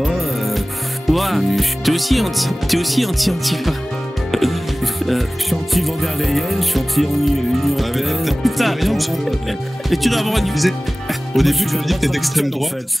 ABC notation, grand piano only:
X:1
M:4/4
L:1/8
Q:1/4=116
K:Cdor
V:1 name="Grand piano"
[C,CDEB]8 | [C,B,CEAB]6- [C,B,CEAB] [C,CDEB] | [F,CEGA]8 | [F,CEGA]6- [F,CEGA] [F,CEGA] |
[C,CDEAB]8 | [C,CDEB]8 |]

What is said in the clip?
Euh, Ouais. T'es aussi anti- anti, t'es aussi anti-antifa. Euh, Je suis anti van der Leyen, je suis anti Union Ah, mais Européenne. euh, et tu Au dois début, avoir une tu disais- Au début, tu nous la dis que t'es d'extrême droite.